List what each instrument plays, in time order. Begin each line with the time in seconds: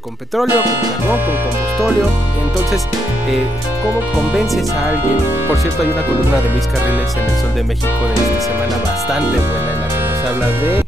0.48 saxophone section D4 G#4 A#4 F5, snare
0.65 snare
0.82 snare
0.99 upright bass A#1, saxophone section A#3 F4 G#4 D5, kick, open hi-hat
1.51 saxophone section A#3 F4 G#4 C5, closed hi-hat
1.88 grand piano G#3 A#3 C4 D4 F4, open hi-hat
2.04 upright bass F1, saxophone section G#3 D4 F4 A#4, kick, open hi-hat
2.56 saxophone section G#3 D4 F4 A#4, closed hi-hat
2.92 saxophone section F3 A#3 D4 G#4, muted upright bass stroke, snare, ride
3.08 upright bass A#1
3.62 saxophone section G#3 D4 F4 C5, closed hi-hat
3.99 saxophone section G#3 D4 F4 A#4
4.13 upright bass F1, kick, open hi-hat
4.50 grand piano G#3 A#3 C4 D4 F4
4.66 saxophone section D4 G#4 A#4 F5, closed hi-hat
5.01 grand piano G3 A#3 C#4 D#4 G4, muted upright bass stroke
5.18 upright bass D#2, saxophone section A#3 D#4 G4 C#5, kick, open hi-hat
5.54 kick
5.71 saxophone section A#3 D#4 G4 C5, closed hi-hat
6.06 grand piano G3 A#3 C#4 D#4 F4
6.23 upright bass A#1, saxophone section G3 C#4 D#4 A#4, kick, open hi-hat
6.75 saxophone section A#3 D#4 G4 C#5, closed hi-hat
7.14 saxophone section G#3 D4 F4 C5
7.27 upright bass A#1, kick, open hi-hat
7.80 saxophone section G#3 D4 F4 A#4, closed hi-hat
8.16 grand piano G#3 A#3 C4 D4 F4, saxophone section A#3 F4 G#4 D5, snare, ride
8.31 upright bass F2
8.69 snare
8.84 upright bass F2, saxophone section D4 G#4 A#4 F5, closed hi-hat
9.21 grand piano G3 A#3 C#4 D#4 F4, open hi-hat
9.36 upright bass D#2, saxophone section A#3 D#4 G4 C#5, kick, open hi-hat
9.88 saxophone section A#3 D#4 G4 C5, closed hi-hat
10.25 muted upright bass stroke, open hi-hat
10.41 upright bass A#1, saxophone section G3 C#4 D#4 A#4, kick, open hi-hat
10.77 grand piano G3 A#3 C#4, kick